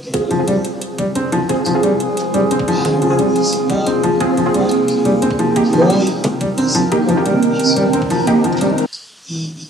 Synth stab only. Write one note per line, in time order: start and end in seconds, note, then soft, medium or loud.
0.14 0.23 C4 medium
0.14 0.23 F4 medium
0.14 0.23 G#4 medium
0.39 0.48 C4 medium
0.39 0.48 F4 medium
0.39 0.48 G#4 medium
1.49 1.59 C4 medium
1.49 1.59 F4 medium
1.49 1.59 G#4 loud
1.75 2.83 C4 medium
1.75 2.83 F4 medium
1.75 2.83 G#4 medium
2.85 2.94 C4 medium
2.85 2.94 F4 medium
2.85 2.94 G#4 medium
3.10 3.20 C4 medium
3.10 3.20 F4 medium
3.10 3.20 G#4 medium
4.20 4.30 C4 medium
4.20 4.30 F4 medium
4.20 4.30 G#4 loud
4.46 5.54 C4 medium
4.46 5.54 F4 medium
4.46 5.54 G#4 medium
5.56 5.65 A#3 medium
5.56 5.65 D#4 medium
5.56 5.65 G4 medium
5.81 5.91 A#3 medium
5.81 5.91 D#4 medium
5.81 5.91 G4 medium
6.92 7.01 A#3 medium
6.92 7.01 D#4 medium
6.92 7.01 G4 loud
7.17 8.25 A#3 medium
7.17 8.25 D#4 medium
7.17 8.25 G4 medium
8.27 8.37 A#3 medium
8.27 8.37 D#4 medium
8.27 8.37 G4 medium